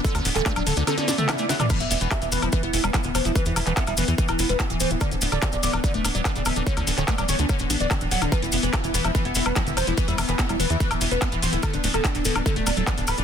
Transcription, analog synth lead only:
X:1
M:4/4
L:1/16
Q:1/4=145
K:Ddor
V:1 name="Analog synth lead"
A D D A D D A D A D D A D D ^F D | B E E B E E B E B E E B E E c E | B E E B E E B E B E E B E E c E | d D D d D D d D d D D d D D e D |
^c D D c D D c D c D D d D D ^f D | B E E B E E B E B E E B E E c E | B E E B E E B E B E E B E E c E | A D D A D D A D A D D A D D B D |]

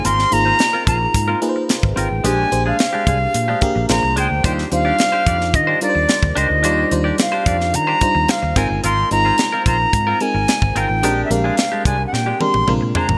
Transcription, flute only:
X:1
M:4/4
L:1/16
Q:1/4=109
K:Eb
V:1 name="Flute"
c'2 b4 b4 z4 g2 | a3 f8- f b2 g2 | g2 f6 e2 d4 e2- | e2 z2 f4 b4 f2 a2 |
c'2 b4 b4 a4 g2- | g3/2 _f/2 =f4 a3/2 _g/2 =g2 c'4 b2 |]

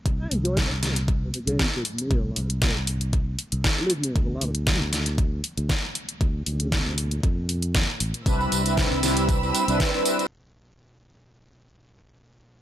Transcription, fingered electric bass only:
X:1
M:4/4
L:1/16
Q:1/4=117
K:Ddor
V:1 name="Fingered electric bass" clef=bass
C,,2 C,,3 C,,4- C,, z C,, z4 | C,,2 C,,3 C,,4- C,, z C,, z4 | D,,2 D,,3 D,,4- D,, z D,, z4 | D,,2 D,,3 D,,3 F,,4- F,, z A,,, z |
C,,2 C,,3 C,,4- C,, z C,, z4 |]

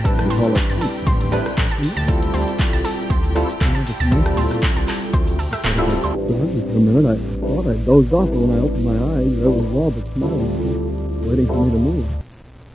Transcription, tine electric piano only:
X:1
M:4/4
L:1/16
Q:"Swing 16ths" 1/4=118
K:Am
V:1 name="Tine electric piano"
[G,CDEB]8- [G,CDEB]2 [G,CDEB] z4 z | [G,CEFA]8- [G,CEFA]2 [G,CEFA] z4 z | [G,CEFA]8- [G,CEFA]2 z3 [G,CEFA]3 | [G,CDEB]8- [G,CDEB]2 [G,CDEB] z4 z |
[G,CDEB]8- [G,CDEB]2 [G,CDEB] z4 z | [G,CEFA]8- [G,CEFA]2 [G,CEFA] z4 z |]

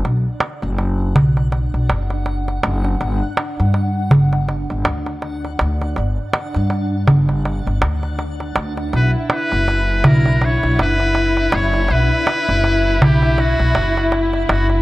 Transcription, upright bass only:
X:1
M:4/4
L:1/16
Q:"Swing 16ths" 1/4=81
K:Bm
V:1 name="Upright bass" clef=bass
B,,, z2 F,,,3 B,,,3 B,,, F,,,4 F,,,2 | G,,, z2 G,,3 G,,,3 G,,, D,,4 D,,2 | G,,, z2 G,,3 G,,,3 G,,, D,,4 D,,2 | B,,, z2 F,,,3 B,,,3 B,,, F,,,4 F,,,2 |
B,,, z2 F,,,3 B,,,3 B,,, F,,,4 F,,,2 |]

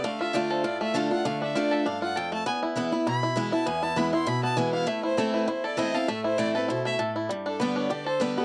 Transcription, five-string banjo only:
X:1
M:4/4
L:1/8
Q:"Swing" 1/4=199
K:Am
V:1 name="Five-string banjo"
A, F A, A F A, A F | A, D F A D F A A, | B, E B, E E E E E | B, E B, E E B, E E |
A, E A, E E A E A | A, E A, A E A, A E | G, D B, D G A D B, |]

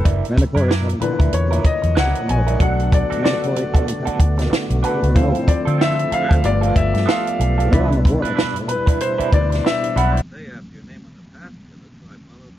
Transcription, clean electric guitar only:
X:1
M:4/4
L:1/16
Q:"Swing 16ths" 1/4=94
K:Bphr
V:1 name="Clean electric guitar"
[DE^A] z2 [DEA] [DEA] z2 [DEA] z [DEA] z2 [DEA] z2 [DEA] | [DFA] z2 [DFA] [DFA] z2 [DFA] z [DFA] z4 [DFA] z | [C=FA] z2 [CFA] [CFA] z2 [CFA] z [B,FA] z2 [B,FA] z2 [B,FA] | [DEB] z2 [DEB] [DEB] z2 [DEB] z [DEB] z4 [DEB] z |]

